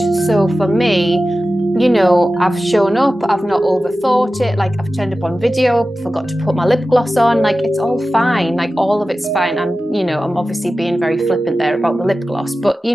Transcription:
Already playing: D#3 F5
0.02 F4
0.18 D#3
0.33 G3
0.49 D#4
0.65 F4
0.80 G3
0.95 F4
1.11 F5
1.26 F4
1.44 G3
1.59 F4
1.75 G3
1.90 F4
2.04 F5
2.19 F4
2.34 F3
2.63 F4
2.91 G#3
3.20 G4
3.49 G#4
3.77 G4
4.05 G#3
4.33 G#2
4.61 D#3
4.88 C4
5.16 A#4
5.42 C5
5.70 A#4
5.98 C4
6.25 D#3
6.51 A#3
6.79 C#4
7.06 G4
7.32 C#5
7.59 G4
7.88 C#4
8.14 F3
8.43 C4
8.70 D#4
8.97 G#4
9.24 D#5
9.52 G#4
9.79 D#4
10.08 C#3
10.34 G#3
10.63 A#3
10.90 F4
11.19 A#4
11.48 F4
11.77 A#3
12.04 C#3
12.34 C#4
12.61 G#3

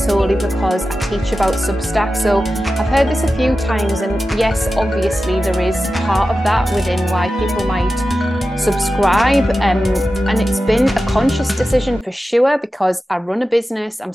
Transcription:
Already playing: B1 A3 C#4 E4 C#5 F#5
0.00 C#5
0.09 F#4, closed hi-hat, shaker
0.19 B4 F#5, kick
0.30 A4
0.40 F#4 A4, closed hi-hat
0.50 C#5, shaker
0.61 C#5
0.71 F#4, closed hi-hat
0.81 F#1 F#4
0.91 F#5, shaker
1.02 E1 A4, kick, clap, closed hi-hat
1.12 F#4
1.22 C#5, kick
1.32 C#5, closed hi-hat
1.38 closed hi-hat
1.43 F#4, closed hi-hat
1.48 closed hi-hat
1.53 B1 F#4, closed hi-hat
1.63 F#5, high woodblock
1.74 A4
1.84 A1 A4 F#5, kick, closed hi-hat
1.94 E5
2.05 E5
2.15 A4, shaker
2.20 closed hi-hat
2.25 A4
2.35 A5
2.45 A1 C#5, closed hi-hat
2.56 A4, high tom, shaker
2.66 C#2 E5, clap
2.76 E5, closed hi-hat, high woodblock
2.86 A4 D#5, kick
2.97 A4, closed hi-hat
3.07 A5
3.17 C#5
3.27 A4 C#5, kick, closed hi-hat
3.30 kick
3.33 kick
3.38 E5
3.48 B4 E5, kick
3.58 A4, closed hi-hat
3.69 A4, high woodblock
3.79 A5, shaker
3.89 C#5, closed hi-hat
4.00 A4
4.10 A1 E5
4.20 E5, closed hi-hat, shaker
4.30 E1 A4, kick, clap
4.41 A4, closed hi-hat
4.51 A4 C#5, kick, high woodblock
4.56 kick
4.61 A4, kick
4.66 kick
4.71 E5, closed hi-hat
4.82 C#2 E5, high woodblock
4.92 A4, high woodblock
5.02 B4, closed hi-hat
5.13 B1 B4 D#5, kick
5.23 B5, closed hi-hat
5.27 B3 B4
5.33 D#5 E5
5.43 B4, shaker
5.54 F#5, closed hi-hat
5.64 F#5
5.74 B1 B4
5.84 B4, closed hi-hat, high tom, shaker
5.95 E2 G#5 B5, clap
6.05 D#5, high woodblock
6.15 B4 F#5, kick, closed hi-hat
6.26 F#5
6.36 F#5
6.46 B4, closed hi-hat
6.56 B4, kick
6.67 B5, closed hi-hat, shaker
6.69 closed hi-hat
6.72 closed hi-hat
6.74 D#5, closed hi-hat
6.77 A5, kick, closed hi-hat
6.80 closed hi-hat
6.82 closed hi-hat
6.85 B4, closed hi-hat
6.97 F#5, closed hi-hat
7.08 F#5, shaker
7.18 B4 B5
7.28 B4
7.39 B1 B5
7.49 D#5, shaker
7.59 A1 B4, kick, closed hi-hat
7.69 F#5
7.80 F#5, kick
7.90 B4, closed hi-hat
8.00 B4
8.10 E2 B5, closed hi-hat
8.21 D#5, high woodblock
8.24 high woodblock
8.28 high woodblock
8.31 B4, high woodblock
8.34 high woodblock
8.38 G1 G3 D5 G5, kick, closed hi-hat, high woodblock
8.52 D4 D5
8.62 G4
8.72 G4, closed hi-hat, shaker
8.82 G5
8.93 B4
9.03 G1 G4, closed hi-hat
9.13 D5, high tom, shaker
9.18 clap
9.23 B1 D5 E5
9.34 G4, closed hi-hat
9.44 G4, kick, high tom
9.51 G5, closed hi-hat, high tom
9.58 high tom
9.65 B4 D5
9.75 G4
9.85 B4 D5, kick, closed hi-hat
9.95 D5, shaker
9.98 shaker
10.01 shaker
10.06 G4, kick
10.16 G4, closed hi-hat
10.26 G5, high woodblock
10.36 B4, shaker
10.47 G4, closed hi-hat
10.57 D5
10.67 G1 D5
10.78 G4, high tom, shaker
10.83 high tom
10.88 D1 G4, kick, snare, clap, high tom
10.98 G5, snare, closed hi-hat
11.08 D1 G4, kick, snare
11.12 kick
11.15 D4, kick, mid tom
11.29 D2 G4, closed hi-hat, mid tom
11.39 G5, high woodblock
11.49 G4, snare, high woodblock
11.60 B4, mid tom, high woodblock
11.70 F#1, kick, closed hi-hat

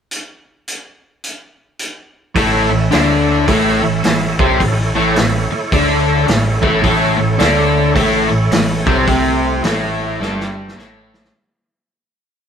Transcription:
0.11 closed hi-hat
0.68 closed hi-hat
1.24 closed hi-hat
1.79 closed hi-hat
2.35 A1 A2 A3 E4 A4 C#5 E5, kick, open hi-hat
2.71 A1 A2
2.91 D2 D3 D4, snare, open hi-hat
3.47 A1 A2 A3, kick, open hi-hat
3.83 A1 A2
4.04 A1 A2, snare, open hi-hat
4.39 C2 C3 C4, kick
4.60 A1 A2 E4 A4 C#5, kick, open hi-hat
4.95 A1 A2 A3
5.16 A1 A2, snare, open hi-hat
5.50 muted picked electric bass stroke, muted overdriven electric guitar stroke
5.72 D2 D3 D4, kick, open hi-hat
6.28 A1 A2, snare, open hi-hat
6.62 A1 A2 A3, kick
6.83 A1 A2 A3 E4 A4 C#5, kick, open hi-hat
7.18 A1 A2
7.39 D2 D3 D4, snare, open hi-hat
7.95 A1 A2 A3, kick, open hi-hat
8.29 A1 A2
8.52 A1 A2, snare, open hi-hat
8.86 C2 C3 C4, kick
9.07 C2 C3 A3 C4 E4, kick, open hi-hat
9.64 A1 A2 A3, snare, open hi-hat
10.20 G1 G2 G3, snare
10.40 snare
10.68 snare
10.76 A1 A2 A3, snare
11.14 snare
11.24 snare

